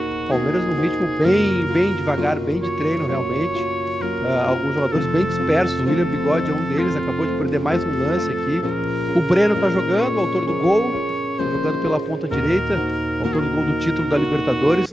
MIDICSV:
0, 0, Header, 1, 4, 480
1, 0, Start_track
1, 0, Key_signature, -5, "minor"
1, 0, Tempo, 923077
1, 645, Time_signature, 4, 2, 24, 8
1, 7726, End_track
2, 0, Start_track
2, 0, Title_t, "Oboe"
2, 0, Program_c, 0, 68
2, 0, Note_on_c, 0, 66, 66
2, 167, Note_on_c, 0, 68, 69
2, 175, Note_off_c, 0, 66, 0
2, 651, Note_on_c, 0, 70, 83
2, 659, Note_off_c, 0, 68, 0
2, 1227, Note_off_c, 0, 70, 0
2, 1366, Note_on_c, 0, 73, 74
2, 1589, Note_off_c, 0, 73, 0
2, 1606, Note_on_c, 0, 73, 84
2, 2091, Note_on_c, 0, 70, 76
2, 2098, Note_off_c, 0, 73, 0
2, 2562, Note_on_c, 0, 69, 79
2, 2570, Note_off_c, 0, 70, 0
2, 3044, Note_off_c, 0, 69, 0
2, 3050, Note_on_c, 0, 69, 71
2, 3528, Note_on_c, 0, 65, 65
2, 3536, Note_off_c, 0, 69, 0
2, 3866, Note_off_c, 0, 65, 0
2, 4003, Note_on_c, 0, 69, 65
2, 4463, Note_off_c, 0, 69, 0
2, 4486, Note_on_c, 0, 70, 82
2, 5200, Note_on_c, 0, 73, 85
2, 5207, Note_off_c, 0, 70, 0
2, 5442, Note_off_c, 0, 73, 0
2, 5446, Note_on_c, 0, 73, 82
2, 5925, Note_on_c, 0, 72, 81
2, 5933, Note_off_c, 0, 73, 0
2, 6264, Note_off_c, 0, 72, 0
2, 6405, Note_on_c, 0, 70, 87
2, 6864, Note_off_c, 0, 70, 0
2, 6887, Note_on_c, 0, 70, 75
2, 6933, Note_on_c, 0, 68, 72
2, 6941, Note_off_c, 0, 70, 0
2, 6964, Note_on_c, 0, 70, 80
2, 6972, Note_off_c, 0, 68, 0
2, 7364, Note_on_c, 0, 66, 77
2, 7372, Note_off_c, 0, 70, 0
2, 7726, Note_off_c, 0, 66, 0
2, 7726, End_track
3, 0, Start_track
3, 0, Title_t, "Tine electric piano"
3, 0, Program_c, 1, 4
3, 0, Control_c, 1, 64, 127
3, 0, Note_on_c, 1, 39, 43
3, 0, Note_on_c, 1, 46, 45
3, 0, Note_on_c, 1, 63, 56
3, 0, Note_on_c, 1, 66, 53
3, 0, Note_on_c, 1, 68, 58
3, 0, Note_on_c, 1, 70, 67
3, 0, Note_on_c, 1, 72, 62
3, 152, Note_off_c, 1, 63, 0
3, 153, Note_off_c, 1, 66, 0
3, 154, Note_off_c, 1, 70, 0
3, 163, Note_on_c, 1, 63, 59
3, 167, Note_on_c, 1, 66, 53
3, 168, Note_on_c, 1, 70, 60
3, 392, Note_off_c, 1, 63, 0
3, 394, Note_off_c, 1, 66, 0
3, 394, Note_off_c, 1, 70, 0
3, 404, Note_on_c, 1, 63, 64
3, 406, Note_on_c, 1, 66, 54
3, 408, Note_off_c, 1, 72, 0
3, 408, Note_on_c, 1, 72, 71
3, 628, Note_off_c, 1, 39, 0
3, 628, Note_off_c, 1, 46, 0
3, 632, Note_off_c, 1, 63, 0
3, 634, Note_off_c, 1, 66, 0
3, 635, Note_off_c, 1, 72, 0
3, 646, Note_on_c, 1, 65, 68
3, 647, Note_on_c, 1, 42, 48
3, 648, Note_on_c, 1, 66, 63
3, 649, Note_on_c, 1, 49, 52
3, 651, Control_c, 1, 64, 0
3, 651, Note_on_c, 1, 70, 79
3, 652, Note_off_c, 1, 68, 0
3, 730, Control_c, 1, 64, 127
3, 874, Note_off_c, 1, 65, 0
3, 875, Note_off_c, 1, 66, 0
3, 876, Note_off_c, 1, 70, 0
3, 883, Note_on_c, 1, 65, 58
3, 887, Note_on_c, 1, 66, 54
3, 889, Note_on_c, 1, 70, 64
3, 1112, Note_off_c, 1, 65, 0
3, 1114, Note_off_c, 1, 66, 0
3, 1115, Note_off_c, 1, 70, 0
3, 1126, Note_on_c, 1, 65, 55
3, 1131, Note_on_c, 1, 66, 54
3, 1132, Note_on_c, 1, 70, 62
3, 1353, Note_off_c, 1, 65, 0
3, 1356, Note_off_c, 1, 66, 0
3, 1356, Note_off_c, 1, 70, 0
3, 1365, Note_on_c, 1, 65, 54
3, 1371, Note_on_c, 1, 66, 47
3, 1371, Note_on_c, 1, 73, 61
3, 1593, Note_off_c, 1, 65, 0
3, 1596, Note_off_c, 1, 66, 0
3, 1596, Note_off_c, 1, 73, 0
3, 1603, Note_on_c, 1, 65, 74
3, 1608, Note_on_c, 1, 66, 70
3, 1611, Note_on_c, 1, 73, 81
3, 1832, Note_off_c, 1, 65, 0
3, 1834, Note_off_c, 1, 66, 0
3, 1836, Note_off_c, 1, 73, 0
3, 1842, Note_on_c, 1, 65, 59
3, 1847, Note_on_c, 1, 66, 55
3, 1850, Note_on_c, 1, 73, 64
3, 2072, Note_off_c, 1, 65, 0
3, 2074, Note_off_c, 1, 66, 0
3, 2075, Note_off_c, 1, 73, 0
3, 2090, Note_on_c, 1, 65, 58
3, 2093, Note_on_c, 1, 66, 53
3, 2097, Note_on_c, 1, 70, 66
3, 2315, Note_off_c, 1, 65, 0
3, 2317, Note_off_c, 1, 66, 0
3, 2319, Note_off_c, 1, 70, 0
3, 2328, Note_on_c, 1, 65, 53
3, 2331, Note_on_c, 1, 66, 50
3, 2333, Note_on_c, 1, 72, 64
3, 2545, Note_off_c, 1, 42, 0
3, 2546, Note_off_c, 1, 49, 0
3, 2554, Note_off_c, 1, 65, 0
3, 2556, Note_off_c, 1, 66, 0
3, 2557, Note_off_c, 1, 72, 0
3, 2564, Note_on_c, 1, 60, 63
3, 2566, Note_on_c, 1, 65, 63
3, 2567, Note_on_c, 1, 48, 44
3, 2568, Note_on_c, 1, 41, 49
3, 2571, Note_on_c, 1, 69, 76
3, 2573, Control_c, 1, 64, 0
3, 2648, Control_c, 1, 64, 127
3, 2793, Note_off_c, 1, 60, 0
3, 2794, Note_off_c, 1, 65, 0
3, 2796, Note_off_c, 1, 69, 0
3, 2806, Note_on_c, 1, 60, 56
3, 2809, Note_on_c, 1, 65, 57
3, 2813, Note_on_c, 1, 69, 59
3, 3033, Note_off_c, 1, 60, 0
3, 3035, Note_off_c, 1, 65, 0
3, 3037, Note_off_c, 1, 69, 0
3, 3042, Note_on_c, 1, 60, 60
3, 3046, Note_on_c, 1, 65, 53
3, 3050, Note_on_c, 1, 72, 56
3, 3272, Note_off_c, 1, 60, 0
3, 3274, Note_off_c, 1, 65, 0
3, 3275, Note_off_c, 1, 72, 0
3, 3288, Note_on_c, 1, 60, 52
3, 3291, Note_on_c, 1, 65, 43
3, 3294, Note_on_c, 1, 72, 58
3, 3515, Note_off_c, 1, 60, 0
3, 3516, Note_off_c, 1, 65, 0
3, 3518, Note_off_c, 1, 72, 0
3, 3526, Note_on_c, 1, 60, 76
3, 3528, Note_on_c, 1, 65, 66
3, 3530, Note_on_c, 1, 69, 80
3, 3754, Note_off_c, 1, 60, 0
3, 3755, Note_off_c, 1, 65, 0
3, 3756, Note_off_c, 1, 69, 0
3, 3767, Note_on_c, 1, 60, 60
3, 3768, Note_on_c, 1, 65, 48
3, 3772, Note_on_c, 1, 69, 62
3, 3994, Note_off_c, 1, 60, 0
3, 3994, Note_off_c, 1, 65, 0
3, 3997, Note_off_c, 1, 69, 0
3, 4005, Note_on_c, 1, 60, 55
3, 4009, Note_on_c, 1, 65, 50
3, 4010, Note_on_c, 1, 69, 65
3, 4233, Note_off_c, 1, 60, 0
3, 4235, Note_off_c, 1, 65, 0
3, 4235, Note_off_c, 1, 69, 0
3, 4246, Note_on_c, 1, 60, 54
3, 4248, Note_on_c, 1, 65, 53
3, 4252, Note_on_c, 1, 69, 60
3, 4465, Note_off_c, 1, 48, 0
3, 4466, Note_off_c, 1, 41, 0
3, 4473, Note_off_c, 1, 60, 0
3, 4475, Note_off_c, 1, 65, 0
3, 4477, Note_off_c, 1, 69, 0
3, 4483, Note_on_c, 1, 61, 68
3, 4486, Note_on_c, 1, 46, 46
3, 4486, Note_on_c, 1, 68, 58
3, 4487, Note_on_c, 1, 53, 44
3, 4489, Note_on_c, 1, 70, 81
3, 4492, Control_c, 1, 64, 0
3, 4574, Control_c, 1, 64, 127
3, 4712, Note_off_c, 1, 61, 0
3, 4714, Note_off_c, 1, 68, 0
3, 4715, Note_off_c, 1, 70, 0
3, 4724, Note_on_c, 1, 61, 55
3, 4728, Note_on_c, 1, 68, 50
3, 4731, Note_on_c, 1, 70, 61
3, 4952, Note_off_c, 1, 61, 0
3, 4954, Note_off_c, 1, 68, 0
3, 4956, Note_off_c, 1, 70, 0
3, 4965, Note_on_c, 1, 61, 56
3, 4969, Note_on_c, 1, 68, 53
3, 4972, Note_on_c, 1, 70, 59
3, 5193, Note_off_c, 1, 61, 0
3, 5195, Note_off_c, 1, 68, 0
3, 5197, Note_off_c, 1, 70, 0
3, 5205, Note_on_c, 1, 61, 54
3, 5210, Note_on_c, 1, 68, 49
3, 5211, Note_on_c, 1, 70, 57
3, 5433, Note_off_c, 1, 61, 0
3, 5436, Note_off_c, 1, 68, 0
3, 5436, Note_off_c, 1, 70, 0
3, 5443, Note_on_c, 1, 61, 78
3, 5446, Note_on_c, 1, 68, 68
3, 5450, Note_on_c, 1, 70, 87
3, 5672, Note_off_c, 1, 61, 0
3, 5674, Note_off_c, 1, 68, 0
3, 5675, Note_off_c, 1, 70, 0
3, 5686, Note_on_c, 1, 61, 59
3, 5688, Note_on_c, 1, 68, 53
3, 5692, Note_on_c, 1, 73, 62
3, 5913, Note_off_c, 1, 61, 0
3, 5914, Note_off_c, 1, 68, 0
3, 5917, Note_off_c, 1, 73, 0
3, 5925, Note_on_c, 1, 61, 59
3, 5928, Note_on_c, 1, 68, 54
3, 5931, Note_on_c, 1, 70, 60
3, 6153, Note_off_c, 1, 61, 0
3, 6155, Note_off_c, 1, 68, 0
3, 6156, Note_off_c, 1, 70, 0
3, 6168, Note_on_c, 1, 61, 58
3, 6168, Note_on_c, 1, 68, 52
3, 6173, Note_on_c, 1, 72, 59
3, 6385, Note_off_c, 1, 46, 0
3, 6385, Note_off_c, 1, 53, 0
3, 6394, Note_off_c, 1, 61, 0
3, 6395, Note_off_c, 1, 68, 0
3, 6397, Note_off_c, 1, 72, 0
3, 6401, Note_on_c, 1, 63, 66
3, 6403, Note_on_c, 1, 39, 49
3, 6405, Note_on_c, 1, 46, 46
3, 6406, Note_on_c, 1, 66, 62
3, 6406, Note_on_c, 1, 70, 73
3, 6412, Control_c, 1, 64, 0
3, 6515, Control_c, 1, 64, 127
3, 6631, Note_off_c, 1, 63, 0
3, 6633, Note_off_c, 1, 66, 0
3, 6633, Note_off_c, 1, 70, 0
3, 6641, Note_on_c, 1, 63, 63
3, 6646, Note_on_c, 1, 66, 51
3, 6647, Note_on_c, 1, 72, 67
3, 6871, Note_off_c, 1, 63, 0
3, 6873, Note_off_c, 1, 66, 0
3, 6874, Note_off_c, 1, 72, 0
3, 6885, Note_on_c, 1, 63, 60
3, 6888, Note_on_c, 1, 66, 52
3, 6891, Note_on_c, 1, 70, 62
3, 7113, Note_off_c, 1, 63, 0
3, 7115, Note_off_c, 1, 66, 0
3, 7116, Note_off_c, 1, 70, 0
3, 7126, Note_on_c, 1, 63, 56
3, 7129, Note_on_c, 1, 66, 49
3, 7132, Note_on_c, 1, 70, 52
3, 7354, Note_off_c, 1, 63, 0
3, 7355, Note_off_c, 1, 66, 0
3, 7356, Note_off_c, 1, 70, 0
3, 7362, Note_on_c, 1, 63, 78
3, 7365, Note_on_c, 1, 66, 70
3, 7370, Note_on_c, 1, 70, 88
3, 7592, Note_off_c, 1, 63, 0
3, 7593, Note_off_c, 1, 66, 0
3, 7595, Note_off_c, 1, 70, 0
3, 7603, Note_on_c, 1, 63, 58
3, 7607, Note_on_c, 1, 66, 59
3, 7609, Note_on_c, 1, 72, 67
3, 7726, Note_off_c, 1, 39, 0
3, 7726, Note_off_c, 1, 46, 0
3, 7726, Note_off_c, 1, 63, 0
3, 7726, Note_off_c, 1, 66, 0
3, 7726, Note_off_c, 1, 72, 0
3, 7726, End_track
4, 0, Start_track
4, 0, Title_t, "Nylon-string guitar"
4, 0, Program_c, 2, 24
4, 0, Note_on_c, 2, 58, 33
4, 0, Note_on_c, 2, 63, 41
4, 0, Note_on_c, 2, 66, 44
4, 162, Note_off_c, 2, 58, 0
4, 162, Note_on_c, 2, 51, 49
4, 163, Note_off_c, 2, 66, 0
4, 165, Note_off_c, 2, 63, 0
4, 168, Note_on_c, 2, 58, 64
4, 171, Note_on_c, 2, 63, 62
4, 176, Note_on_c, 2, 66, 67
4, 396, Note_off_c, 2, 66, 0
4, 402, Note_on_c, 2, 66, 41
4, 404, Note_off_c, 2, 51, 0
4, 406, Note_off_c, 2, 58, 0
4, 406, Note_off_c, 2, 63, 0
4, 412, Note_on_c, 2, 63, 41
4, 419, Note_on_c, 2, 58, 37
4, 644, Note_off_c, 2, 66, 0
4, 645, Note_off_c, 2, 58, 0
4, 645, Note_on_c, 2, 54, 56
4, 649, Note_off_c, 2, 63, 0
4, 651, Note_on_c, 2, 58, 57
4, 654, Note_on_c, 2, 61, 62
4, 659, Note_on_c, 2, 65, 59
4, 880, Note_off_c, 2, 65, 0
4, 885, Note_off_c, 2, 54, 0
4, 886, Note_on_c, 2, 65, 45
4, 888, Note_off_c, 2, 58, 0
4, 889, Note_off_c, 2, 61, 0
4, 896, Note_on_c, 2, 61, 40
4, 901, Note_on_c, 2, 58, 34
4, 1123, Note_on_c, 2, 54, 65
4, 1125, Note_off_c, 2, 58, 0
4, 1126, Note_off_c, 2, 61, 0
4, 1126, Note_off_c, 2, 65, 0
4, 1131, Note_on_c, 2, 58, 69
4, 1132, Note_on_c, 2, 61, 60
4, 1138, Note_on_c, 2, 65, 78
4, 1595, Note_off_c, 2, 54, 0
4, 1601, Note_on_c, 2, 54, 47
4, 1602, Note_off_c, 2, 58, 0
4, 1608, Note_off_c, 2, 61, 0
4, 1608, Note_on_c, 2, 58, 46
4, 1616, Note_on_c, 2, 61, 51
4, 1617, Note_off_c, 2, 65, 0
4, 1619, Note_on_c, 2, 65, 53
4, 1839, Note_off_c, 2, 65, 0
4, 1843, Note_off_c, 2, 54, 0
4, 1845, Note_on_c, 2, 65, 41
4, 1846, Note_off_c, 2, 58, 0
4, 1851, Note_off_c, 2, 61, 0
4, 1856, Note_on_c, 2, 61, 35
4, 1862, Note_on_c, 2, 58, 34
4, 2083, Note_off_c, 2, 58, 0
4, 2084, Note_on_c, 2, 54, 57
4, 2085, Note_off_c, 2, 65, 0
4, 2087, Note_off_c, 2, 61, 0
4, 2089, Note_on_c, 2, 58, 60
4, 2093, Note_on_c, 2, 61, 56
4, 2095, Note_on_c, 2, 65, 65
4, 2314, Note_off_c, 2, 65, 0
4, 2321, Note_on_c, 2, 65, 45
4, 2324, Note_off_c, 2, 54, 0
4, 2325, Note_off_c, 2, 61, 0
4, 2327, Note_off_c, 2, 58, 0
4, 2331, Note_on_c, 2, 61, 43
4, 2338, Note_on_c, 2, 58, 30
4, 2563, Note_off_c, 2, 65, 0
4, 2566, Note_on_c, 2, 41, 56
4, 2568, Note_off_c, 2, 61, 0
4, 2571, Note_off_c, 2, 58, 0
4, 2571, Note_on_c, 2, 48, 51
4, 2572, Note_on_c, 2, 53, 65
4, 2575, Note_on_c, 2, 57, 53
4, 2577, Note_on_c, 2, 60, 69
4, 2579, Note_on_c, 2, 65, 65
4, 2800, Note_off_c, 2, 65, 0
4, 2806, Note_off_c, 2, 41, 0
4, 2806, Note_off_c, 2, 60, 0
4, 2807, Note_on_c, 2, 65, 44
4, 2808, Note_off_c, 2, 48, 0
4, 2809, Note_off_c, 2, 53, 0
4, 2810, Note_off_c, 2, 57, 0
4, 2812, Note_on_c, 2, 60, 43
4, 2820, Note_on_c, 2, 57, 35
4, 2824, Note_on_c, 2, 53, 37
4, 3042, Note_off_c, 2, 53, 0
4, 3043, Note_on_c, 2, 41, 65
4, 3045, Note_off_c, 2, 57, 0
4, 3045, Note_on_c, 2, 48, 66
4, 3046, Note_off_c, 2, 65, 0
4, 3047, Note_off_c, 2, 60, 0
4, 3048, Note_on_c, 2, 53, 65
4, 3051, Note_on_c, 2, 57, 70
4, 3053, Note_on_c, 2, 60, 67
4, 3055, Note_on_c, 2, 65, 74
4, 3522, Note_off_c, 2, 53, 0
4, 3524, Note_off_c, 2, 41, 0
4, 3524, Note_off_c, 2, 57, 0
4, 3524, Note_on_c, 2, 53, 51
4, 3525, Note_off_c, 2, 48, 0
4, 3529, Note_off_c, 2, 60, 0
4, 3530, Note_on_c, 2, 57, 53
4, 3536, Note_on_c, 2, 60, 54
4, 3540, Note_off_c, 2, 65, 0
4, 3542, Note_on_c, 2, 65, 50
4, 3761, Note_off_c, 2, 65, 0
4, 3765, Note_off_c, 2, 53, 0
4, 3767, Note_off_c, 2, 60, 0
4, 3767, Note_on_c, 2, 65, 40
4, 3768, Note_off_c, 2, 57, 0
4, 3773, Note_on_c, 2, 60, 38
4, 3780, Note_on_c, 2, 57, 33
4, 3784, Note_on_c, 2, 53, 33
4, 4006, Note_off_c, 2, 65, 0
4, 4009, Note_off_c, 2, 53, 0
4, 4009, Note_off_c, 2, 60, 0
4, 4010, Note_off_c, 2, 57, 0
4, 4010, Note_on_c, 2, 41, 55
4, 4012, Note_on_c, 2, 48, 52
4, 4015, Note_on_c, 2, 53, 62
4, 4016, Note_on_c, 2, 57, 50
4, 4018, Note_on_c, 2, 60, 62
4, 4021, Note_on_c, 2, 65, 56
4, 4241, Note_off_c, 2, 65, 0
4, 4247, Note_off_c, 2, 60, 0
4, 4247, Note_on_c, 2, 65, 47
4, 4248, Note_off_c, 2, 41, 0
4, 4249, Note_off_c, 2, 48, 0
4, 4250, Note_off_c, 2, 53, 0
4, 4251, Note_off_c, 2, 57, 0
4, 4253, Note_on_c, 2, 60, 41
4, 4259, Note_on_c, 2, 57, 39
4, 4262, Note_on_c, 2, 53, 35
4, 4483, Note_off_c, 2, 53, 0
4, 4485, Note_on_c, 2, 46, 58
4, 4486, Note_off_c, 2, 65, 0
4, 4489, Note_off_c, 2, 60, 0
4, 4490, Note_off_c, 2, 57, 0
4, 4490, Note_on_c, 2, 53, 55
4, 4492, Note_on_c, 2, 56, 60
4, 4495, Note_on_c, 2, 61, 58
4, 4499, Note_on_c, 2, 65, 66
4, 4717, Note_off_c, 2, 65, 0
4, 4723, Note_on_c, 2, 65, 42
4, 4725, Note_off_c, 2, 46, 0
4, 4725, Note_off_c, 2, 61, 0
4, 4727, Note_off_c, 2, 53, 0
4, 4728, Note_off_c, 2, 56, 0
4, 4731, Note_on_c, 2, 61, 41
4, 4741, Note_on_c, 2, 56, 34
4, 4962, Note_off_c, 2, 56, 0
4, 4962, Note_on_c, 2, 46, 63
4, 4964, Note_off_c, 2, 65, 0
4, 4965, Note_off_c, 2, 61, 0
4, 4965, Note_on_c, 2, 53, 64
4, 4968, Note_on_c, 2, 56, 71
4, 4971, Note_on_c, 2, 61, 67
4, 4973, Note_on_c, 2, 65, 73
4, 5437, Note_off_c, 2, 53, 0
4, 5443, Note_off_c, 2, 56, 0
4, 5443, Note_on_c, 2, 53, 50
4, 5444, Note_off_c, 2, 46, 0
4, 5448, Note_off_c, 2, 61, 0
4, 5449, Note_off_c, 2, 65, 0
4, 5449, Note_on_c, 2, 56, 53
4, 5455, Note_on_c, 2, 61, 49
4, 5460, Note_on_c, 2, 65, 52
4, 5675, Note_off_c, 2, 65, 0
4, 5681, Note_on_c, 2, 65, 40
4, 5684, Note_off_c, 2, 53, 0
4, 5685, Note_off_c, 2, 61, 0
4, 5687, Note_off_c, 2, 56, 0
4, 5691, Note_on_c, 2, 61, 41
4, 5698, Note_on_c, 2, 56, 31
4, 5919, Note_off_c, 2, 56, 0
4, 5919, Note_on_c, 2, 46, 57
4, 5921, Note_off_c, 2, 61, 0
4, 5922, Note_on_c, 2, 53, 55
4, 5923, Note_off_c, 2, 65, 0
4, 5925, Note_on_c, 2, 56, 57
4, 5927, Note_on_c, 2, 61, 67
4, 5930, Note_on_c, 2, 65, 60
4, 6154, Note_off_c, 2, 65, 0
4, 6160, Note_on_c, 2, 65, 42
4, 6162, Note_off_c, 2, 46, 0
4, 6162, Note_off_c, 2, 61, 0
4, 6163, Note_off_c, 2, 53, 0
4, 6165, Note_off_c, 2, 56, 0
4, 6168, Note_on_c, 2, 61, 35
4, 6177, Note_on_c, 2, 56, 37
4, 6401, Note_on_c, 2, 51, 63
4, 6403, Note_off_c, 2, 56, 0
4, 6403, Note_off_c, 2, 65, 0
4, 6405, Note_on_c, 2, 58, 62
4, 6407, Note_off_c, 2, 61, 0
4, 6409, Note_on_c, 2, 63, 70
4, 6411, Note_on_c, 2, 66, 69
4, 6634, Note_off_c, 2, 66, 0
4, 6640, Note_on_c, 2, 66, 51
4, 6643, Note_off_c, 2, 51, 0
4, 6644, Note_off_c, 2, 63, 0
4, 6645, Note_off_c, 2, 58, 0
4, 6650, Note_on_c, 2, 63, 35
4, 6658, Note_on_c, 2, 58, 36
4, 6880, Note_off_c, 2, 58, 0
4, 6882, Note_off_c, 2, 66, 0
4, 6882, Note_on_c, 2, 51, 75
4, 6883, Note_off_c, 2, 63, 0
4, 6887, Note_on_c, 2, 58, 75
4, 6890, Note_on_c, 2, 63, 76
4, 6893, Note_on_c, 2, 66, 77
4, 7352, Note_off_c, 2, 51, 0
4, 7359, Note_on_c, 2, 51, 49
4, 7363, Note_off_c, 2, 63, 0
4, 7364, Note_off_c, 2, 58, 0
4, 7366, Note_on_c, 2, 58, 51
4, 7370, Note_on_c, 2, 63, 50
4, 7373, Note_off_c, 2, 66, 0
4, 7376, Note_on_c, 2, 66, 56
4, 7594, Note_off_c, 2, 66, 0
4, 7601, Note_on_c, 2, 66, 42
4, 7602, Note_off_c, 2, 51, 0
4, 7602, Note_off_c, 2, 63, 0
4, 7605, Note_off_c, 2, 58, 0
4, 7609, Note_on_c, 2, 63, 38
4, 7618, Note_on_c, 2, 58, 38
4, 7726, Note_off_c, 2, 58, 0
4, 7726, Note_off_c, 2, 63, 0
4, 7726, Note_off_c, 2, 66, 0
4, 7726, End_track
0, 0, End_of_file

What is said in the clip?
Palmeiras num ritmo bem, bem devagar, bem de treino realmente. Uh, alguns jogadores bem dispersos. O William Bigode é um deles, acabou de perder mais um lance aqui. O Breno tá jogando, autor do gol, tá jogando pela ponta direita, autor do gol do título da Libertadores.